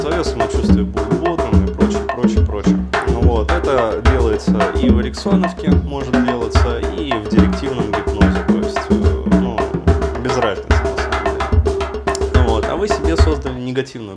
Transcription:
Already playing: E3
0.11 djembe slap
0.14 djembe slap
0.26 cowbell, djembe tone
0.40 bombo rim, djembe tone
0.54 cowbell, djembe slap, djembe bass
0.63 G#3
0.68 F#3, bombo low, cowbell, djembe bass
0.97 cowbell, djembe slap, djembe tone
1.11 E3, bombo rim, djembe slap, djembe tone
1.25 bombo rim, cowbell, djembe slap
1.38 bombo rim, djembe slap, djembe tone
1.52 F#3, bombo low, cowbell, djembe tone, djembe bass
1.67 cowbell
1.80 G#3, djembe slap, djembe tone
1.94 cowbell, djembe tone
2.09 bombo rim
2.23 G#3, cowbell, djembe slap
2.36 bombo low, cowbell, djembe bass
2.51 bombo rim
2.64 F#3, bombo rim, cowbell, djembe slap
2.79 djembe tone
2.93 bombo rim, cowbell, djembe slap
3.07 E3, djembe slap, djembe bass
3.22 E3, bombo low, cowbell, djembe bass
3.36 cowbell, djembe bass
3.49 djembe slap, djembe bass
3.64 bombo rim, cowbell, djembe bass
3.78 bombo rim, djembe slap
3.90 cowbell, djembe slap
4.05 bombo low, cowbell, djembe slap, djembe bass
4.19 djembe bass
4.33 cowbell, djembe slap
4.47 F#3, bombo rim, djembe slap, djembe tone
4.60 bombo rim, cowbell, djembe slap
4.75 bombo rim, djembe bass
4.83 B3
4.89 G#3, bombo low, cowbell, djembe bass
5.03 bombo rim, cowbell
5.17 djembe slap
5.25 G#3
5.31 F#3, cowbell, djembe tone
5.44 bombo rim
5.57 cowbell, djembe slap
5.67 F#3
5.71 E3, bombo low, cowbell, djembe bass
6.00 cowbell, djembe slap
6.13 B3, bombo rim, djembe slap, djembe tone
6.28 bombo rim, cowbell, djembe slap
6.41 bombo rim, djembe slap, djembe tone
6.55 bombo low, cowbell, djembe slap, djembe bass
6.69 bombo rim, cowbell
6.83 djembe slap, djembe tone
6.98 cowbell, djembe tone
7.11 bombo rim
7.25 cowbell, djembe slap
7.32 G#3
7.37 F#3, bombo low, cowbell, djembe slap, djembe bass
7.53 djembe slap
7.66 cowbell, djembe slap, djembe tone
7.79 E3, bombo rim, djembe slap, djembe tone
7.93 bombo rim, cowbell, djembe slap
8.07 bombo rim, djembe slap, djembe bass
8.21 F#3, bombo low, cowbell, djembe slap, djembe bass
8.35 bombo rim, cowbell, djembe slap
8.48 G#3, djembe slap, djembe tone
8.62 cowbell, djembe tone
8.76 bombo rim, djembe slap
8.90 G#3, cowbell, djembe slap, djembe bass
9.04 bombo rim, bombo low, cowbell, djembe tone, djembe bass
9.19 djembe slap
9.26 G#3
9.31 F#3, cowbell, djembe slap, djembe tone
9.45 bombo rim, djembe tone
9.58 bombo rim, cowbell, djembe slap, djembe tone
9.74 E3, djembe slap
9.87 E3, bombo low, cowbell, djembe tone, djembe bass
10.02 cowbell, djembe tone
10.15 bombo rim, djembe slap
10.29 bombo rim, cowbell, djembe slap, djembe tone
10.42 bombo rim
10.56 cowbell, djembe slap
10.70 bombo low, cowbell, djembe slap, djembe bass
10.85 djembe tone
10.98 cowbell, djembe slap
11.12 bombo rim, djembe slap, djembe tone
11.26 bombo rim, djembe slap, djembe tone
11.40 bombo rim, djembe slap
11.52 bombo low, cowbell, djembe bass
11.66 bombo rim, cowbell, djembe bass
11.81 djembe slap
11.94 cowbell, djembe tone
12.07 bombo rim, djembe tone
12.21 cowbell, djembe slap, djembe bass
12.34 bombo low, cowbell, djembe slap, djembe bass
12.48 djembe bass
12.63 cowbell, djembe slap
12.77 bombo rim, djembe slap, djembe tone
12.90 bombo rim, cowbell, djembe slap, djembe tone
13.04 bombo rim, djembe slap, djembe bass
13.18 bombo low, cowbell, djembe slap, djembe bass
13.32 bombo rim, cowbell
13.46 djembe slap

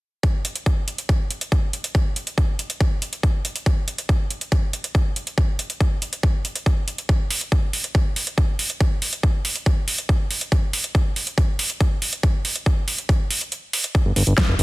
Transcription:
0.23 kick, closed hi-hat
0.45 closed hi-hat
0.56 closed hi-hat
0.66 kick, closed hi-hat
0.88 closed hi-hat
0.98 closed hi-hat
1.09 kick, closed hi-hat
1.31 closed hi-hat
1.41 closed hi-hat
1.52 kick, closed hi-hat
1.73 closed hi-hat
1.84 closed hi-hat
1.95 kick, closed hi-hat
2.16 closed hi-hat
2.27 closed hi-hat
2.38 kick, closed hi-hat
2.59 closed hi-hat
2.70 closed hi-hat
2.81 kick, closed hi-hat
3.02 closed hi-hat
3.13 closed hi-hat
3.23 kick, closed hi-hat
3.45 closed hi-hat
3.56 closed hi-hat
3.66 kick, closed hi-hat
3.88 closed hi-hat
3.98 closed hi-hat
4.09 kick, closed hi-hat
4.31 closed hi-hat
4.41 closed hi-hat
4.52 kick, closed hi-hat
4.73 closed hi-hat
4.84 closed hi-hat
4.95 kick, closed hi-hat
5.16 closed hi-hat
5.27 closed hi-hat
5.38 kick, closed hi-hat
5.59 closed hi-hat
5.70 closed hi-hat
5.80 kick, closed hi-hat
6.02 closed hi-hat
6.13 closed hi-hat
6.23 kick, closed hi-hat
6.45 closed hi-hat
6.55 closed hi-hat
6.66 kick, closed hi-hat
6.88 closed hi-hat
6.98 closed hi-hat
7.09 kick, closed hi-hat
7.30 open hi-hat
7.41 closed hi-hat
7.52 kick, closed hi-hat
7.73 open hi-hat
7.84 closed hi-hat
7.95 kick, closed hi-hat
8.16 open hi-hat
8.27 closed hi-hat
8.38 kick, closed hi-hat
8.59 open hi-hat
8.70 closed hi-hat
8.80 kick, closed hi-hat
9.02 open hi-hat
9.13 closed hi-hat
9.23 kick, closed hi-hat
9.45 open hi-hat
9.56 closed hi-hat
9.66 kick, closed hi-hat
9.88 open hi-hat
9.98 closed hi-hat
10.09 kick, closed hi-hat
10.31 open hi-hat
10.41 closed hi-hat
10.52 kick, closed hi-hat
10.73 open hi-hat
10.84 closed hi-hat
10.95 kick, closed hi-hat
11.16 open hi-hat
11.27 closed hi-hat
11.38 kick, closed hi-hat
11.59 open hi-hat
11.70 closed hi-hat
11.80 kick, closed hi-hat
12.02 open hi-hat
12.13 closed hi-hat
12.23 kick, closed hi-hat
12.45 open hi-hat
12.56 closed hi-hat
12.66 kick, closed hi-hat
12.88 open hi-hat
12.98 closed hi-hat
13.09 kick, closed hi-hat
13.31 open hi-hat
13.41 closed hi-hat
13.52 closed hi-hat
13.73 open hi-hat
13.84 closed hi-hat
13.95 kick, closed hi-hat
14.05 G1
14.16 G1, open hi-hat
14.27 G1, closed hi-hat
14.38 kick, snare, closed hi-hat
14.48 F1
14.59 F1, open hi-hat

